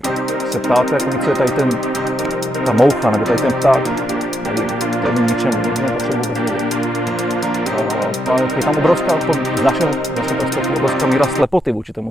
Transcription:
<<
  \new Staff \with { instrumentName = "Supersaw synth" } { \time 4/4 \key c \minor \tempo 4 = 126 <c' ees' g'>16 r16 <c' ees' bes'>16 r8 <c' ees' bes'>8. <c' ees' f'>4 <c' ees' g'>8. <c' ees' g'>16 | <c' ees' g'>16 r16 <c' ees' bes'>16 r8 <c' ees' bes'>8. <c' ees' f'>4 <c' ees' g'>8. <c' ees' g'>16 | <bes d' f'>16 r16 <bes d' g'>16 r8 <bes d' g'>8. <bes d' f'>4 <bes d' f'>8. <bes d' f'>16 | <bes d' f'>16 r16 <bes d' g'>16 r8 <bes d' g'>8. <bes d' f'>4 <bes d' f'>8. <bes d' f'>16 |
<c' ees' g'>16 r16 <c' ees' bes'>16 r8 <c' ees' bes'>8. <c' ees' f'>4 <c' ees' g'>8. <c' ees' g'>16 | <c' ees' g'>16 r16 <c' ees' bes'>16 r8 <c' ees' bes'>8. <c' ees' f'>4 <c' ees' g'>8. <c' ees' g'>16 | }
  \new Staff \with { instrumentName = "Grand piano" } { \time 4/4 \key c \minor <c g c' ees' c''>2~ <c g c' ees' c''>8 <c g c' ees' ees''>4. | <c g c' ees' c''>2~ <c g c' ees' c''>8. <c g c' ees' d''>4~ <c g c' ees' d''>16 | <bes, f bes d' bes'>2~ <bes, f bes d' bes'>8 <bes, f bes d' d''>4. | <bes, f bes d' bes'>2~ <bes, f bes d' bes'>8. <bes, f bes d' c''>8. <f bes d' bes'>8 |
<c g c' ees' c''>2~ <c g c' ees' c''>8 <c g c' ees' ees''>4. | <c g c' ees' c''>2~ <c g c' ees' c''>8. <c g c' ees' d''>4~ <c g c' ees' d''>16 | }
  \new Staff \with { instrumentName = "Analog synth pad" } { \clef bass \time 4/4 \key c \minor << { <c ees'>1~ | <c ees'>1 | <bes, d'>1~ | <bes, d'>1 |
<c ees'>1~ | <c ees'>1 | } \\ { g1 | f1~ | f1~ | f1 |
g1 | f1 | } >> }
  \new DrumStaff \with { instrumentName = "Drums" } \drummode { \time 4/4 hh16 hh16 hh16 hh16 hh16 hh16 hh16 hh16 hh16 hh8 hh16 hh16 hh16 hh16 hh16 | hh16 hh16 hh16 hh16 hh16 hh16 hh16 hh16 hh16 hh16 hh16 hh16 hh16 hh16 hh16 hh16 | hh16 hh16 hh16 hh16 hh16 hh16 hh16 hh16 hh16 hh8 hh16 hh16 hh16 hh16 hh16 | hh16 hh16 hh16 hh16 hh16 hh16 hh16 hh16 hh16 hh16 hh16 hh16 hh16 hh16 hh16 hh16 |
hh16 hh16 hh16 hh16 hh16 hh16 hh16 hh16 hh16 hh8 hh16 hh16 hh16 hh16 hh16 | hh16 hh16 hh16 hh16 hh16 hh16 hh16 hh16 hh16 hh16 hh16 hh16 hh16 hh16 hh16 hh16 | }
>>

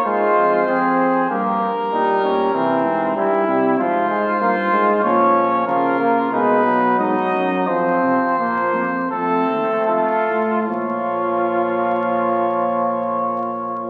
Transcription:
<<
  \new Staff \with { instrumentName = "Trumpet" } { \time 4/4 \key bes \minor \tempo 4 = 91 c''2 bes'2~ | bes'4. r8 c''2 | des''4 bes'4 b'4 dis''4 | c''2 a'4 a'4 |
des''1 | }
  \new Staff \with { instrumentName = "Trumpet" } { \time 4/4 \key bes \minor f'4 aes'4 g'8 r8 ees'8 des'8 | c'4 e'4 f'4 f'4 | des'4 f'4 dis'4 dis'4 | c'4 bes8 r8 c'4 f'4 |
f'1 | }
  \new Staff \with { instrumentName = "Trombone" } { \clef bass \time 4/4 \key bes \minor aes4 c'4 bes8 r8 g4 | e4 g8 g8 f8 aes8 bes8 aes8 | f4 f8 bes8 aes8 fis4. | f4 f8 r8 a2 |
f1 | }
  \new Staff \with { instrumentName = "Tuba" } { \clef bass \time 4/4 \key bes \minor aes,8 f,8 f,4 g,8 r8 bes,8 bes,8 | c8 aes,8 g,8 c8 aes,4 g,8 aes,8 | bes,4 des4 b,4 aes,8 fis,8 | f,8 c8 bes,8 f,8 f,8 ees,8 f,8 a,8 |
bes,1 | }
>>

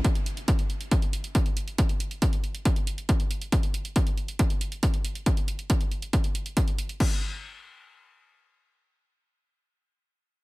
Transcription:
\new DrumStaff \with { instrumentName = "Drums" } \drummode { \time 4/4 \tempo 4 = 138 <hh bd>16 hh16 hh16 hh16 <hh bd>16 hh16 hh16 hh16 <hh bd>16 hh16 hh16 hh16 <hh bd>16 hh16 hh16 hh16 | <hh bd>16 hh16 hh16 hh16 <hh bd>16 hh16 hh16 hh16 <hh bd>16 hh16 hh16 hh16 <hh bd>16 hh16 hh16 hh16 | <hh bd>16 hh16 hh16 hh16 <hh bd>16 hh16 hh16 hh16 <hh bd>16 hh16 hh16 hh16 <hh bd>16 hh16 hh16 hh16 | <hh bd>16 hh16 hh16 hh16 <hh bd>16 hh16 hh16 hh16 <hh bd>16 hh16 hh16 hh16 <hh bd>16 hh16 hh16 hh16 |
<cymc bd>4 r4 r4 r4 | r4 r4 r4 r4 | }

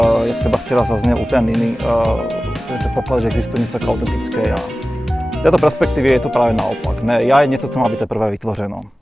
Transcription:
<<
  \new Staff \with { instrumentName = "Soft synth lead" } { \time 4/4 \key c \minor \tempo 4 = 119 c''16 ees''8. f''16 g''8. f''16 ees''16 c''4 r8 | bes'16 ees''8. f''16 g''8. f''16 ees''16 c''4 r8 | r8 b'4 r8 fis''8 dis''8 d''8. r16 | d''16 f''8. g''8 d''4. c''4 | }
  \new Staff \with { instrumentName = "FM electric piano" } { \time 4/4 \key c \minor <bes c' ees' g'>1 | <bes ees' f' aes'>2.~ <bes ees' f' aes'>8 <bes ees' f' aes'>8 | <b d' dis' fis' ais''>2.~ <b d' dis' fis' ais''>8 <bes d' g' bes'>8~ | <bes d' g' bes'>2.~ <bes d' g' bes'>8 r8 | }
  \new Staff \with { instrumentName = "Clean electric guitar" } { \time 4/4 \key c \minor <ees bes c' g'>16 r16 <ees bes c' g'>16 <ees bes c' g'>16 r16 <ees bes c' g'>16 r8. <ees bes c' g'>16 <ees bes c' g'>16 r8. <ees bes c' g'>16 r16 | <f bes ees' aes'>16 r16 <f bes ees' aes'>16 <f bes ees' aes'>16 r16 <f bes ees' aes'>16 r4 <f bes ees' aes'>16 r8. <f bes ees' aes'>16 r16 | <ais dis' fis' ais'>16 r16 <ais dis' fis' ais'>16 <ais dis' fis' ais'>16 r16 <ais dis' fis' ais'>16 r4 <ais dis' fis' ais'>16 r8. <bes d' g' bes'>16 r16 | <bes d' g' bes'>16 r16 <bes d' g' bes'>16 <bes d' g' bes'>16 r16 <bes d' g' bes'>16 r4 <bes d' g' bes'>16 r8. <bes d' g' bes'>16 <bes d' g' bes'>16 | }
  \new Staff \with { instrumentName = "Ambient pad" } { \clef bass \time 4/4 \key c \minor << { <g ees'>1 | <aes f'>1 | <b fis'>2.~ <b fis'>8 <g g'>8~ | <g g'>1 | } \\ { c1 | ees1~ | ees2.~ ees8 d8~ | d1 | } >> }
  \new Staff \with { instrumentName = "Fingered electric bass" } { \clef bass \time 4/4 \key c \minor c,16 r8 ees,16 r8 c,8 ees,8 c,8 c16 r16 c,16 f,,16 | bes,,16 r8 aes,,16 r8 bes,,8 c,8 bes,,8 bes,16 r16 bes,,16 c,16 | b,,16 r8 dis,16 r8 b,,8 dis,8 b,,8 b,16 r16 bes,,16 f,,16 | bes,,16 r8 g,,16 r8 bes,,8 r2 | }
  \new DrumStaff \with { instrumentName = "Drums" } \drummode { \time 4/4 <cymc hh bd>8 hh16 bd16 <hh sn>8 hh8 <hh bd>8 hh8 <hh sn>8 hho8 | <hh bd>8 hh8 <hh sn>8 <hh bd>8 hh8 <hh bd>8 <hh sn>8 hho8 | <hh bd>8 hh16 bd16 <hh sn>8 hh8 <hh bd>8 hh8 <hh sn>8 <hho bd>8 | hh8 hh8 <hh sn>8 <hh bd>8 r4 r4 | }
>>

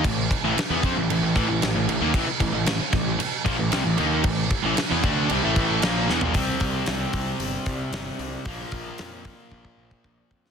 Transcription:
<<
  \new Staff \with { instrumentName = "Distorted electric guitar" } { \clef bass \time 4/4 \key a \phrygian \tempo 4 = 114 <a, e>8 r16 <a, e>16 r16 <e b>16 <f c'>16 <a, e>16 <a, e>16 <a, e>16 <a, e>16 <a, e>16 <a, e>16 <a, e>16 <a, e>16 <dis bes>16 | <a, e>16 r16 <a, e>16 <a, e>16 <a, e>16 r16 <a, e>8 r8 <bes, f>16 <a, e>16 <c g>16 <a, e>16 <dis bes dis'>8 | <a, e>8 r16 <a, e>16 r16 <e b>16 <d a d'>8 <c g>16 <a, e a>8. <bes, f bes>8 <e b>16 <bes, f>16 | <c g c'>1 |
<bes, f bes>1 | }
  \new Staff \with { instrumentName = "Overdriven electric guitar" } { \clef bass \time 4/4 \key a \phrygian <a, e>8 r16 <a, e>16 r16 <e b>16 <f c'>16 <a, e>16 <a, e>16 <a, e>16 <a, e>16 <a, e>16 <a, e>16 <a, e>16 <a, e>16 <dis bes>16 | <a, e>16 r16 <a, e>16 <a, e>16 <a, e>16 r16 <a, e>8 r8 <bes, f>16 <a, e>16 <c g>16 <a, e>16 <dis bes dis'>8 | <a, e>8 r16 <a, e>16 r16 <e b>16 <d a d'>8 <c g>16 <a, e a>8. <bes, f bes>8 <e b>16 <bes, f>16 | <c g c'>1 |
<bes, f bes>1 | }
  \new Staff \with { instrumentName = "Picked electric bass" } { \clef bass \time 4/4 \key a \phrygian a,,8 r16 a,,16 r16 e,16 f,16 a,,16 a,,16 a,,16 a,,16 a,,16 a,,16 a,,16 a,,16 dis,16 | a,,16 r16 a,,16 a,,16 a,,16 r16 a,,8 r8 bes,,16 a,,16 c,16 a,,16 dis,8 | a,,8 r16 a,,16 r16 e,16 d,8 c,16 a,,8. bes,,8 e,16 bes,,16 | c,8 c,8 c,8 c,8 g,,8 c,8 g,,8 c,8 |
bes,,8 bes,,8 f,4 bes,,8 bes,,8 bes,,8 f,8 | }
  \new DrumStaff \with { instrumentName = "Drums" } \drummode { \time 4/4 <cymc bd>8 <cymc bd>8 <cymc sn>8 <cymc bd>8 cymc8 <cymc bd>8 <cymc sn>8 cymc8 | <cymc bd>8 <cymc bd>8 <cymc sn>8 <cymc bd sn>8 cymc8 <cymc bd>8 <cymc sn>8 cymc8 | <cymc bd>8 <cymc bd>8 <cymc sn>8 <cymc bd>8 cymc8 <cymc bd>8 <cymc sn>8 sn16 tomfh16 | <hho bd>8 <hho bd>8 <hho sn>8 <hho bd>8 hho8 <hho bd>8 <hho sn>8 hho8 |
<hho bd>8 <hho bd>8 <hho sn>8 <hho bd>8 bd16 bd8 bd16 bd8 bd16 sn16 | }
>>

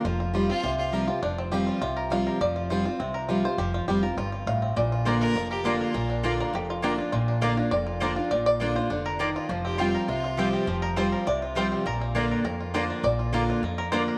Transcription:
<<
  \new Staff \with { instrumentName = "Mandolin" } { \time 4/4 \key bes \major \tempo 4 = 203 r1 | r1 | r1 | r1 |
r4 <bes f' d'' bes''>8 r4. <bes f' d'' bes''>8 r8 | r4 <bes f' d'' bes''>8 r4. <bes f' d'' bes''>8 r8 | r4 <bes f' d'' bes''>8 r4. <bes f' d'' bes''>8 r8 | r4 <bes f' d'' bes''>8 r4. <bes f' d'' bes''>8 r8 |
r4 <c' f' c'' g''>8 r4. <c' f' c'' g''>8 r8 | r4 <c' f' c'' g''>8 r4. <c' f' c'' g''>8 r8 | r4 <bes f' d'' bes''>8 r4. <bes f' d'' bes''>8 r8 | r4 <bes f' d'' bes''>8 r4. <bes f' d'' bes''>8 r8 | }
  \new Staff \with { instrumentName = "Fiddle" } { \time 4/4 \key bes \major r4. f'4 f'8. r8. | r1 | r1 | r1 |
r4. bes'4 g'4 f'8~ | f'4~ f'16 r2 r8. | r1 | r1 |
r8 g'8 f'4 f'4 g'4~ | g'16 r2. r8. | r1 | r1 | }
  \new Staff \with { instrumentName = "Five-string banjo" } { \time 4/4 \key bes \major << { f'4 f'8 r2 f'8 | d'8 c'8 g'4 f'4 f''4 | d''4 c''8 r2 c''8 | g'8 f'8 g'4 f'4 f''4 |
d''4 c''8 r2 r8 | r4. bes'8 g'8 f'8 g'4 | f'4 f''4 d''4 c''8 r8 | d''8 d''4 c''4 bes'4 f'8~ |
f'4 r2. | r8 bes'8 c''4 d''4 c''4 | bes'8 r4. bes'4 c''4 | d''4 r4. bes'8 c''8 r8 | } \\ { r8 f'4 c'8 f'8 f'8 bes'4~ | bes'8 r4 f'4 bes'4 bes'8~ | bes'8 f'4 f'8 c'8 bes'8 f'4~ | f'8 r4 bes'4 f'4 c'8 |
r8 f'4 f'8 bes8 bes'8 f'8 bes'8 | bes8 d'8 f'4. r4 f'8~ | f'8 d'4 bes4 f'4 f'8~ | f'4 f'4 d'4 d'4 |
f8 c'8 f'8 bes'8 f'8 f'8 f'8 c'8 | f4. bes'4 f'4 c'8 | r8 bes8 f'8 bes'4 f'4 bes8~ | bes8 f'8 bes'8 f'8 bes4. bes'8 | } >> }
  \new Staff \with { instrumentName = "Steel-string acoustic guitar" } { \time 4/4 \key bes \major << { r4 <f g c' f'>8 <c' f'>8 r4 <f g c' f'>8 <c' f'>8 | r4 <f g c' f'>4 r4 <f g c' f'>4 | r4 <f g c' f'>8 <c' f'>8 r4 <f g c' f'>8 <c' f'>8 | r4 <f g c' f'>8 <c' f'>8 r2 |
r4 <d bes d' f'>4 r4 <d bes d' f'>4 | r4 <d bes d' f'>4 r4 <d bes d' f'>8 <d' f'>8 | r4 <d bes d' f'>8 <d' f'>8 r4 <d bes d' f'>8 <d' f'>8 | r4 <d bes d' f'>8 <d' f'>8 r2 |
r4 <f g c' f'>4 r4 <f g c' f'>4 | r4 <f g c' f'>4 r4 <f g c' f'>4 | r4 <d bes d' f'>4 r4 <d bes d' f'>4 | r4 <d bes d' f'>4 r4 <d bes d' f'>4 | } \\ { f2 c2 | f2 c2 | f2 c2 | f2 g,4 a,4 |
bes,2 f,2 | bes,2 f,2 | bes,2 f,2 | bes,2 d4 ees4 |
f2 c2 | f2 c2 | bes,2 f,2 | bes,2 f,2 | } >> }
  \new Staff \with { instrumentName = "Upright bass" } { \clef bass \time 4/4 \key bes \major f,,2 c,2 | f,,2 c,2 | f,,2 c,2 | f,,4 f,,4 g,,4 a,,4 |
bes,,2 f,,2 | bes,,2 f,,2 | bes,,2 f,,2 | bes,,2 f,,2 |
f,,2 c,2 | f,,2 c,2 | bes,,2 f,2 | bes,,2 f,2 | }
>>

